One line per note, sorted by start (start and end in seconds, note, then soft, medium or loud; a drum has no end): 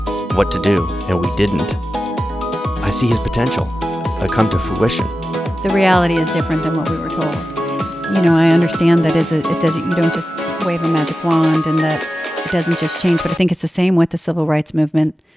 0.00 3.08 G#3 medium
0.00 3.08 D#4 medium
0.00 3.08 B4 medium
0.00 riser medium
0.06 0.24 G#2 medium
0.06 0.22 G#3 medium
0.06 0.39 B3 medium
0.06 0.22 B3 medium
0.06 0.22 D#4 medium
0.06 0.39 D#4 medium
0.06 0.39 G#4 medium
0.06 0.39 B4 medium
0.06 0.22 B4 medium
0.06 0.39 D#5 medium
0.06 0.31 B5 medium
0.06 open hi-hat loud
0.19 closed hi-hat medium
0.30 0.40 G#3 medium
0.30 0.40 B3 medium
0.30 0.40 D#4 medium
0.30 0.40 A#4 medium
0.30 0.53 D#6 medium
0.30 kick loud
0.30 closed hi-hat soft
0.42 0.63 B3 medium
0.42 0.63 D#4 medium
0.42 0.63 G#4 medium
0.42 0.63 B4 medium
0.42 0.63 D#5 loud
0.42 closed hi-hat soft
0.54 0.71 G#1 medium
0.54 0.78 D#6 medium
0.54 open hi-hat loud
0.65 0.86 G#3 medium
0.65 0.86 B3 medium
0.65 0.86 D#4 medium
0.65 0.86 G#4 medium
0.65 0.86 B4 medium
0.65 0.86 B4 loud
0.65 0.86 D#5 medium
0.65 closed hi-hat medium
0.77 1.26 C#6 medium
0.77 kick loud
0.77 closed hi-hat soft
0.88 0.98 G#3 medium
0.88 1.21 B3 medium
0.88 0.98 B3 medium
0.88 0.98 D#4 medium
0.88 1.21 D#4 medium
0.88 1.21 G#4 medium
0.88 1.21 B4 medium
0.88 0.99 C#5 medium
0.88 1.21 F#5 medium
0.88 closed hi-hat soft
1.01 1.18 G#1 medium
1.01 open hi-hat medium
1.12 closed hi-hat soft
1.23 1.33 G#3 medium
1.23 1.33 B3 medium
1.23 1.56 B3 medium
1.23 1.56 D#4 medium
1.23 1.34 D#4 medium
1.23 1.56 G#4 medium
1.23 1.56 B4 medium
1.23 1.34 B4 medium
1.23 1.56 D#5 loud
1.23 1.97 B5 medium
1.23 kick loud
1.23 closed hi-hat soft
1.36 closed hi-hat soft
1.47 1.65 G#1 loud
1.47 open hi-hat loud
1.58 1.74 G#3 medium
1.58 1.74 B3 medium
1.58 1.74 D#4 medium
1.58 1.74 G#4 medium
1.58 1.74 B4 medium
1.58 1.75 B4 medium
1.58 1.74 F#5 medium
1.58 closed hi-hat medium
1.71 kick loud
1.71 closed hi-hat medium
1.83 open hi-hat medium
1.94 2.12 G#2 loud
1.94 2.09 G#3 medium
1.94 2.09 B3 medium
1.94 2.27 B3 medium
1.94 2.10 D#4 medium
1.94 2.27 D#4 medium
1.94 2.27 G#4 medium
1.94 2.27 B4 medium
1.94 2.10 B4 medium
1.94 2.27 D#5 medium
1.94 2.19 G#5 medium
1.94 open hi-hat loud
2.06 closed hi-hat medium
2.17 2.27 G#3 medium
2.17 2.27 B3 medium
2.17 2.27 D#4 medium
2.17 2.27 A#4 medium
2.17 2.40 B5 medium
2.17 kick loud
2.17 closed hi-hat soft
2.29 2.50 B3 medium
2.29 2.50 D#4 medium
2.29 2.50 G#4 medium
2.29 2.50 B4 medium
2.29 2.50 D#5 loud
2.29 closed hi-hat soft
2.41 2.59 G#1 medium
2.41 2.65 D#6 medium
2.41 open hi-hat loud
2.52 2.73 G#3 loud
2.52 2.73 B3 medium
2.52 2.74 B3 medium
2.52 2.74 D#4 medium
2.52 2.74 G#4 medium
2.52 2.74 B4 medium
2.52 2.74 B4 loud
2.52 2.74 D#5 medium
2.52 closed hi-hat soft
2.65 3.13 C#6 medium
2.65 kick loud
2.65 closed hi-hat soft
2.76 2.85 G#3 medium
2.76 3.09 B3 medium
2.76 2.86 B3 medium
2.76 2.86 D#4 medium
2.76 3.09 D#4 medium
2.76 3.09 G#4 medium
2.76 3.09 B4 medium
2.76 2.86 C#5 loud
2.76 3.09 F#5 medium
2.76 closed hi-hat soft
2.88 3.06 G#1 medium
2.88 open hi-hat loud
3.00 closed hi-hat soft
3.11 6.83 E3 medium
3.11 3.21 G#3 medium
3.11 6.83 B3 medium
3.11 3.44 B3 medium
3.11 3.21 B3 medium
3.11 3.21 E4 medium
3.11 3.44 E4 medium
3.11 6.83 G#4 medium
3.11 3.44 G#4 medium
3.11 3.44 B4 medium
3.11 3.21 B4 medium
3.11 3.44 E5 medium
3.11 3.84 B5 medium
3.11 kick loud
3.11 closed hi-hat soft
3.23 closed hi-hat soft
3.35 3.52 E1 loud
3.35 open hi-hat loud
3.46 3.62 G#3 medium
3.46 3.62 B3 medium
3.46 3.61 B3 medium
3.46 3.62 E4 medium
3.46 3.61 E4 medium
3.46 3.61 G#4 medium
3.46 3.61 B4 medium
3.46 3.62 B4 medium
3.46 3.61 F#5 medium
3.46 closed hi-hat soft
3.58 kick loud
3.58 closed hi-hat medium
3.70 closed hi-hat soft
3.81 3.99 E2 medium
3.81 3.97 G#3 medium
3.81 3.97 B3 medium
3.81 4.14 B3 medium
3.81 3.97 E4 medium
3.81 4.14 E4 medium
3.81 4.14 G#4 medium
3.81 4.14 B4 medium
3.81 3.97 B4 medium
3.81 4.14 E5 medium
3.81 4.06 G#5 medium
3.81 open hi-hat loud
3.93 closed hi-hat soft
4.04 4.14 G#3 medium
4.04 4.15 B3 medium
4.04 4.15 E4 medium
4.04 4.15 G#4 medium
4.04 4.29 B5 medium
4.04 kick loud
4.04 closed hi-hat soft
4.17 4.38 B3 medium
4.17 4.38 E4 medium
4.17 4.38 G#4 medium
4.17 4.38 B4 medium
4.17 4.38 E5 loud
4.17 closed hi-hat soft
4.29 4.46 E1 medium
4.29 4.53 D#6 medium
4.29 open hi-hat loud
4.40 4.61 G#3 loud
4.40 4.61 B3 medium
4.40 4.61 E4 medium
4.40 4.61 G#4 medium
4.40 4.61 B4 medium
4.40 4.61 B4 loud
4.40 4.61 E5 medium
4.40 closed hi-hat soft
4.52 5.01 C#6 medium
4.52 kick loud
4.52 closed hi-hat soft
4.63 4.73 G#3 medium
4.63 4.96 B3 medium
4.63 4.73 B3 medium
4.63 4.73 E4 medium
4.63 4.96 E4 medium
4.63 4.96 G#4 medium
4.63 4.96 B4 medium
4.63 4.74 C#5 loud
4.63 4.96 F#5 medium
4.63 closed hi-hat soft
4.76 4.93 E1 medium
4.76 open hi-hat loud
4.87 closed hi-hat soft
4.98 5.08 G#3 medium
4.98 5.08 B3 medium
4.98 5.31 B3 medium
4.98 5.09 E4 medium
4.98 5.31 E4 medium
4.98 5.31 G#4 medium
4.98 5.31 B4 medium
4.98 5.09 B4 medium
4.98 5.31 E5 loud
4.98 5.65 B5 medium
4.98 kick loud
4.98 closed hi-hat soft
5.11 closed hi-hat soft
5.22 5.40 E1 loud
5.22 open hi-hat loud
5.33 5.49 G#3 medium
5.33 5.49 B3 medium
5.33 5.49 E4 medium
5.33 5.49 G#4 medium
5.33 5.49 B4 medium
5.33 5.50 B4 medium
5.33 5.49 F#5 medium
5.33 closed hi-hat soft
5.46 kick loud
5.46 closed hi-hat soft
5.58 open hi-hat medium
5.69 5.87 E2 loud
5.69 5.84 G#3 medium
5.69 5.84 B3 medium
5.69 6.02 B3 medium
5.69 5.85 E4 medium
5.69 6.02 E4 medium
5.69 6.02 G#4 medium
5.69 6.02 B4 medium
5.69 5.85 B4 medium
5.69 6.02 E5 medium
5.69 5.94 G#5 medium
5.69 open hi-hat loud
5.81 closed hi-hat medium
5.92 6.02 G#3 medium
5.92 6.02 B3 medium
5.92 6.02 E4 medium
5.92 6.03 G#4 medium
5.92 6.17 B5 medium
5.92 kick loud
5.92 closed hi-hat soft
6.04 6.14 B3 loud
6.04 6.14 E4 medium
6.04 6.14 G#4 medium
6.04 6.14 B4 medium
6.04 6.14 E5 loud
6.04 closed hi-hat soft
6.16 6.34 E1 medium
6.16 6.49 B3 medium
6.16 6.49 E4 medium
6.16 6.49 G#4 medium
6.16 6.49 B4 medium
6.16 6.49 F#5 loud
6.16 6.41 F#6 medium
6.16 open hi-hat loud
6.27 6.48 G#3 loud
6.27 6.48 B3 medium
6.27 6.49 E4 medium
6.27 6.49 B4 loud
6.27 closed hi-hat soft
6.40 6.88 E6 medium
6.40 kick loud
6.40 closed hi-hat soft
6.51 6.60 G#3 medium
6.51 6.61 B3 medium
6.51 6.84 B3 medium
6.51 6.61 E4 medium
6.51 6.84 E4 medium
6.51 6.84 G#4 medium
6.51 6.84 B4 medium
6.51 6.84 C#5 medium
6.51 6.61 C#5 medium
6.51 closed hi-hat soft
6.63 6.80 E1 loud
6.63 open hi-hat loud
6.75 closed hi-hat soft
6.86 10.58 C#3 medium
6.86 6.96 G#3 medium
6.86 10.58 G#3 medium
6.86 6.96 C#4 medium
6.86 7.19 C#4 medium
6.86 10.58 E4 medium
6.86 7.19 E4 medium
6.86 6.96 E4 medium
6.86 7.19 G#4 medium
6.86 7.19 C#5 medium
6.86 6.96 C#5 medium
6.86 7.19 E5 medium
6.86 7.59 D#6 medium
6.86 kick loud
6.86 snare soft
6.86 closed hi-hat soft
6.98 closed hi-hat soft
7.10 7.27 C#2 medium
7.10 open hi-hat loud
7.21 7.36 G#3 medium
7.21 7.37 C#4 medium
7.21 7.36 C#4 medium
7.21 7.36 E4 medium
7.21 7.37 E4 medium
7.21 7.36 G#4 medium
7.21 7.36 C#5 medium
7.21 7.37 C#5 medium
7.21 7.36 F#5 medium
7.21 closed hi-hat soft
7.33 kick loud
7.33 snare medium
7.33 closed hi-hat medium
7.45 closed hi-hat soft
7.56 7.74 G#1 loud
7.56 7.72 G#3 medium
7.56 7.78 C#4 medium
7.56 7.72 C#4 medium
7.56 7.78 E4 medium
7.56 7.72 E4 medium
7.56 7.78 G#4 medium
7.56 7.78 C#5 medium
7.56 7.72 C#5 medium
7.56 7.78 E5 medium
7.56 7.81 C#6 medium
7.56 open hi-hat loud
7.68 closed hi-hat soft
7.79 7.89 G#3 medium
7.79 7.90 C#4 medium
7.79 8.13 C#4 medium
7.79 7.90 E4 medium
7.79 8.13 E4 medium
7.79 8.13 G#4 medium
7.79 8.13 C#5 medium
7.79 7.90 C#5 medium
7.79 8.13 E5 medium
7.79 8.05 E6 loud
7.79 kick loud
7.79 snare soft
7.79 closed hi-hat soft
7.92 closed hi-hat soft
8.04 8.21 C#2 medium
8.04 8.28 G#6 loud
8.04 open hi-hat loud
8.15 8.30 G#3 medium
8.15 8.30 C#4 medium
8.15 8.31 E4 medium
8.15 8.30 E4 medium
8.15 8.30 G#4 medium
8.15 8.30 C#5 medium
8.15 8.31 C#5 medium
8.15 8.30 F#5 medium
8.15 closed hi-hat medium
8.27 8.76 F#6 medium
8.27 kick loud
8.27 snare medium
8.27 closed hi-hat soft
8.39 closed hi-hat soft
8.50 8.68 C#2 medium
8.50 8.65 G#3 medium
8.50 8.72 C#4 medium
8.50 8.66 C#4 medium
8.50 8.66 E4 medium
8.50 8.72 E4 medium
8.50 8.72 G#4 medium
8.50 8.72 C#5 medium
8.50 8.66 C#5 medium
8.50 8.72 E5 medium
8.50 open hi-hat loud
8.62 closed hi-hat soft
8.73 8.83 G#3 medium
8.73 9.06 C#4 medium
8.73 8.83 C#4 medium
8.73 8.84 E4 medium
8.73 9.06 E4 medium
8.73 9.06 G#4 medium
8.73 9.06 C#5 medium
8.73 8.84 C#5 medium
8.73 9.06 E5 medium
8.73 9.47 E6 loud
8.73 kick loud
8.73 snare medium
8.73 closed hi-hat soft
8.86 closed hi-hat soft
8.97 9.15 C#2 medium
8.97 open hi-hat loud
9.09 9.24 G#3 medium
9.09 9.24 C#4 medium
9.09 9.24 E4 medium
9.09 9.24 G#4 medium
9.09 9.24 C#5 medium
9.09 9.25 C#5 medium
9.09 9.24 F#5 medium
9.09 closed hi-hat soft
9.21 kick loud
9.21 snare medium
9.21 closed hi-hat medium
9.33 open hi-hat medium
9.44 9.62 G#1 medium
9.44 9.59 G#3 medium
9.44 9.66 C#4 medium
9.44 9.59 C#4 medium
9.44 9.66 E4 medium
9.44 9.60 E4 medium
9.44 9.66 G#4 medium
9.44 9.66 C#5 medium
9.44 9.60 C#5 medium
9.44 9.66 E5 medium
9.44 9.69 C#6 loud
9.44 open hi-hat loud
9.56 closed hi-hat soft
9.67 9.77 G#3 medium
9.67 9.77 C#4 medium
9.67 10.00 C#4 medium
9.67 9.77 E4 medium
9.67 10.00 E4 medium
9.67 10.00 G#4 medium
9.67 10.00 C#5 medium
9.67 9.78 C#5 medium
9.67 10.00 E5 loud
9.67 9.92 E6 loud
9.67 kick loud
9.67 snare medium
9.67 closed hi-hat soft
9.79 closed hi-hat soft
9.91 10.09 C#2 medium
9.91 10.13 F#6 loud
9.91 open hi-hat loud
10.02 10.18 G#3 medium
10.02 10.18 C#4 medium
10.02 10.18 E4 medium
10.02 10.18 G#4 medium
10.02 10.18 C#5 medium
10.02 10.18 F#5 medium
10.02 closed hi-hat medium
10.15 10.63 E6 medium
10.15 kick loud
10.15 snare medium
10.15 closed hi-hat soft
10.26 closed hi-hat soft
10.37 10.56 C#2 medium
10.37 10.53 G#3 medium
10.37 10.53 C#4 medium
10.37 10.60 C#4 medium
10.37 10.60 E4 medium
10.37 10.53 E4 medium
10.37 10.60 G#4 medium
10.37 10.60 C#5 medium
10.37 10.54 C#5 medium
10.37 10.60 E5 medium
10.37 open hi-hat loud
10.50 closed hi-hat soft
10.61 13.38 D#3 medium
10.61 10.71 G#3 medium
10.61 13.38 A#3 medium
10.61 10.94 C#4 medium
10.61 10.71 C#4 medium
10.61 10.94 D#4 medium
10.61 10.71 D#4 medium
10.61 13.38 F#4 medium
10.61 10.94 G#4 medium
10.61 10.94 C#5 medium
10.61 10.71 C#5 medium
10.61 10.94 D#5 loud
10.61 11.34 D#6 loud
10.61 kick loud
10.61 snare medium
10.61 closed hi-hat medium
10.73 closed hi-hat soft
10.85 11.02 D#2 loud
10.85 snare medium
10.85 open hi-hat loud
10.96 11.06 G#3 medium
10.96 11.07 C#4 medium
10.96 11.06 C#4 medium
10.96 11.07 D#4 medium
10.96 11.07 G#4 medium
10.96 11.07 C#5 medium
10.96 11.07 F#5 medium
10.96 closed hi-hat medium
11.08 11.18 G#3 medium
11.08 11.18 C#4 medium
11.08 11.41 C#4 medium
11.08 11.41 D#4 medium
11.08 11.18 D#4 medium
11.08 11.41 C#5 medium
11.08 11.18 C#5 medium
11.08 11.41 D#5 medium
11.08 kick loud
11.08 snare medium
11.08 closed hi-hat medium
11.20 closed hi-hat soft
11.32 11.49 D#1 loud
11.32 11.56 C#6 loud
11.32 snare medium
11.32 open hi-hat loud
11.43 11.53 G#3 loud
11.43 11.53 C#4 medium
11.43 11.53 D#4 medium
11.43 11.53 G#4 medium
11.43 11.53 C#5 medium
11.43 11.54 C#5 loud
11.43 11.53 F#5 medium
11.43 closed hi-hat medium
11.55 11.65 G#3 medium
11.55 11.65 C#4 medium
11.55 11.88 C#4 medium
11.55 11.88 D#4 medium
11.55 11.65 D#4 medium
11.55 11.88 C#5 medium
11.55 11.65 C#5 medium
11.55 11.88 D#5 loud
11.55 11.80 D#6 loud
11.55 kick loud
11.55 snare medium
11.55 closed hi-hat medium
11.67 closed hi-hat soft
11.79 11.96 D#2 medium
11.79 12.03 A#6 loud
11.79 snare medium
11.79 open hi-hat loud
11.90 12.00 G#3 medium
11.90 12.00 C#4 medium
11.90 12.00 D#4 medium
11.90 12.00 G#4 medium
11.90 12.00 C#5 medium
11.90 12.01 C#5 medium
11.90 12.00 F#5 loud
11.90 closed hi-hat medium
12.01 12.11 G#3 medium
12.01 12.12 C#4 medium
12.01 12.35 C#4 medium
12.01 12.35 D#4 medium
12.01 12.12 D#4 medium
12.01 12.35 C#5 medium
12.01 12.12 C#5 loud
12.01 12.35 D#5 loud
12.01 12.51 G#6 loud
12.01 kick loud
12.01 snare medium
12.01 closed hi-hat medium
12.14 closed hi-hat soft
12.26 12.43 D#2 medium
12.26 snare medium
12.26 open hi-hat loud
12.36 12.47 G#3 loud
12.36 12.47 C#4 medium
12.36 12.47 D#4 medium
12.36 12.47 G#4 medium
12.36 12.47 C#5 medium
12.36 12.47 C#5 loud
12.36 12.47 F#5 loud
12.36 closed hi-hat medium
12.48 12.58 G#3 medium
12.48 12.58 C#4 medium
12.48 12.59 D#4 medium
12.48 12.59 C#5 loud
12.48 13.22 F#6 loud
12.48 kick loud
12.48 snare medium
12.48 closed hi-hat medium
12.61 snare medium
12.61 closed hi-hat soft
12.71 12.90 D#2 loud
12.71 12.82 G#3 medium
12.71 12.94 C#4 medium
12.71 12.82 C#4 medium
12.71 12.94 D#4 medium
12.71 12.82 D#4 medium
12.71 12.94 G#4 medium
12.71 12.94 C#5 medium
12.71 12.82 C#5 medium
12.71 12.94 D#5 loud
12.71 snare medium
12.71 open hi-hat loud
12.84 snare medium
12.84 closed hi-hat medium
12.95 13.05 G#3 medium
12.95 13.17 C#4 medium
12.95 13.05 C#4 medium
12.95 13.05 D#4 medium
12.95 13.17 D#4 medium
12.95 13.17 G#4 medium
12.95 13.17 C#5 medium
12.95 13.06 C#5 medium
12.95 13.17 D#5 loud
12.95 kick loud
12.95 snare loud
12.95 closed hi-hat medium
13.07 snare medium
13.07 open hi-hat medium
13.19 13.37 D#1 loud
13.19 13.29 G#3 medium
13.19 13.38 C#4 medium
13.19 13.29 C#4 medium
13.19 13.38 D#4 medium
13.19 13.29 D#4 medium
13.19 13.38 G#4 medium
13.19 13.38 C#5 medium
13.19 13.29 C#5 medium
13.19 13.38 D#5 loud
13.19 13.38 D#6 loud
13.19 snare loud
13.19 open hi-hat loud
13.31 snare medium
13.31 closed hi-hat medium